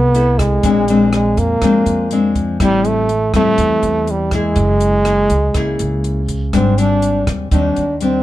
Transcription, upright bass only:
Already playing: C2
0.64 A#1
1.37 F2
1.62 F2
1.86 F2
2.60 A1
3.34 E2
3.58 E2
3.83 E2
4.56 F#1
5.30 C#2
5.55 C#2
5.80 C#2
6.53 G#1
7.27 D#2
7.51 D#2
7.77 D#2

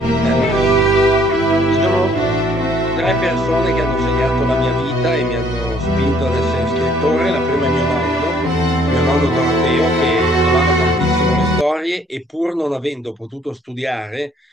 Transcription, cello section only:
Already playing: A#3
0.41 A4
0.47 G4
1.31 E4
2.14 D4
2.57 C4
3.03 B3
5.80 G3
6.24 A3
6.69 B3
7.59 D4
8.45 C4
8.87 D4
9.30 E4
10.17 F#4
10.99 F#3
11.42 G3

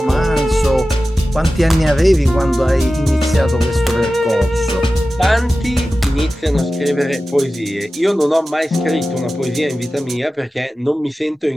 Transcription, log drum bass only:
0.09 F1
0.51 F1
0.90 A1
1.17 F1
1.59 A1
1.71 G#1
1.98 A#1
2.13 A#1
2.26 A#1
2.67 A#1
3.06 C#2
3.34 D#2
3.75 A#1
4.42 A#1
4.84 A#1
5.23 C#2
5.50 G#1
5.92 A#1
6.04 G#1
6.19 A#1
6.46 A#1

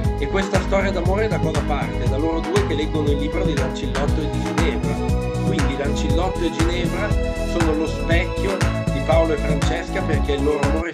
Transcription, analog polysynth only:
Already playing: G#3 B3 D#4 B4
0.30 G#3 B3 D#4 B4
0.80 G#3 B3 D#4 B4
1.31 G#3 B3 D#4 B4
1.81 G#3 B3 D#4 B4
2.32 G#3 B3 D#4 B4
2.82 G#3 B3 D#4 B4
3.32 G#3 B3 D#4 B4
3.83 F#3 B3 D#4 B4
4.33 F#3 B3 D#4 B4
4.84 F#3 B3 D#4 B4
5.34 F#3 B3 D#4 B4
5.84 G#3 B3 E4 B4
6.35 G#3 B3 E4 B4
6.85 G#3 B3 E4 B4
7.36 G#3 B3 E4 B4
7.86 A3 C#4 E4 C#5
8.37 A3 C#4 E4 C#5
8.87 A3 C#4 E4 C#5
9.37 A3 C#4 E4 C#5
9.88 G#3 C#4 E4 C#5
10.38 G#3 C#4 E4 C#5

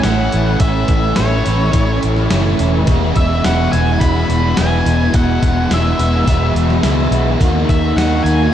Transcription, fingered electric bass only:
0.04 A1
0.34 A1
0.60 A1
0.89 A1
1.18 A1
1.47 A1
1.74 A1
2.04 A1
2.31 F#1
2.60 E1
2.88 E1
3.16 E1
3.45 E1
3.73 E1
4.01 E1
4.29 E1
4.58 E1
4.86 E1
5.14 E1
5.43 E1
5.71 E1
5.99 E1
6.27 E1
6.55 E1
6.83 C#2
7.11 B1
7.41 D#2
7.69 D#2
7.96 D#2
8.24 D#2

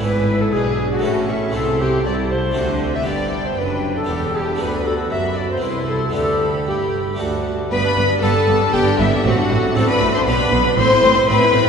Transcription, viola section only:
Already playing: E4
0.53 D4
1.03 C#4
1.55 E4
2.05 E4
2.55 D4
3.57 D4
4.09 G4
4.59 F#4
5.62 E4
6.14 G4
7.19 F#4
7.71 B3
7.84 D4
7.97 B3
8.10 D4
8.22 B3
8.35 D4
8.48 B3
8.61 D4
8.74 B3
8.87 D4
8.99 B3
9.11 D4
9.24 C4
9.37 D4
9.50 C4
9.63 D4
9.76 C4
9.89 D4
10.01 C4
10.14 D4
10.27 B3
10.40 D4
10.52 B3
10.64 D4
10.77 C4
10.90 E4
11.03 C4
11.16 E4
11.29 C4
11.41 E4
11.54 C4

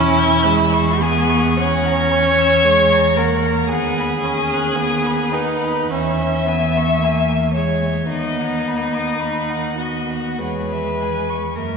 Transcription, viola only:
Already playing: C#4
0.46 G#3
1.00 B3
1.57 C#4
2.64 G#3
3.16 A#3
3.70 B3
4.23 C#4
4.76 B3
5.32 D#4
5.91 C#4
6.47 B3
7.01 A#3
7.56 G#3
8.10 B3
9.20 A#3
9.79 B3
10.39 G#3
11.56 A#3

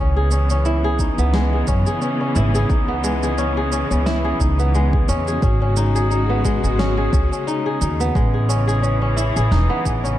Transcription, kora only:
Already playing: B3 C#4 D#4 G#4
0.17 G#4
0.32 C#4
0.51 C#4
0.66 E4
0.84 G#4
1.00 D#4
1.19 B3
1.34 G#3
1.53 G#4
1.68 C#4
1.87 G#4
2.02 C#4
2.21 C#4
2.36 E4
2.55 G#4
2.70 D#4
2.88 B3
3.04 G#3
3.23 G#4
3.38 C#4
3.57 G#4
3.72 C#4
3.91 C#4
4.06 E4
4.25 G#4
4.40 D#4
4.59 B3
4.75 G#3
4.93 G#4
5.09 C#4
5.28 G#4
5.43 C#4
5.62 C#4
5.77 D#4
5.95 G#4
6.10 D#4
6.30 B3
6.45 G#3
6.63 G#4
6.79 C#4
6.97 G#4
7.13 C#4
7.32 C#4
7.47 D#4
7.66 G#4
7.81 D#4
8.00 B3
8.15 G#3
8.34 G#4
8.49 C#4
8.68 G#4
8.82 C#4
9.02 C#4
9.17 E4
9.36 G#4
9.51 D#4
9.70 B3
9.85 G#4
10.04 C#4

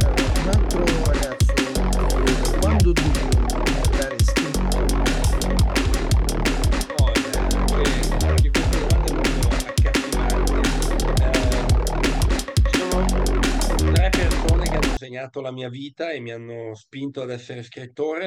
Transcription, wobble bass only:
0.01 D#1
0.53 D#1
0.88 D#1
1.75 F#1
2.28 D#1
2.63 D#2
2.97 D#1
3.32 D#1
3.67 D#1
4.54 F#1
5.07 D#1
5.42 F#1
5.94 D#1
6.11 D#1
6.46 D#1
7.33 F#1
7.86 D#1
8.21 D#2
8.56 D#1
8.90 D#1
9.25 D#1
10.13 F#1
10.65 D#1
11.00 D#1
11.17 D#1
11.69 D#1
12.04 D#1
12.92 F#1
13.44 D#1
13.79 D#2
14.14 D#1
14.49 D#1
14.83 D#1

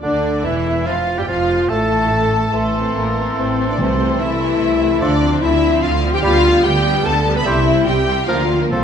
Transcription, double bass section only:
0.03 D2
0.45 E1
0.87 F1
1.29 F1
1.69 A1
2.53 A1
2.95 A1
3.37 A1
3.79 C2
4.20 C2
4.60 C2
5.02 D2
5.42 D2
5.83 D2
6.23 D2
6.64 D2
7.05 D2
7.46 C2
7.86 C2
8.28 D2
8.72 C2

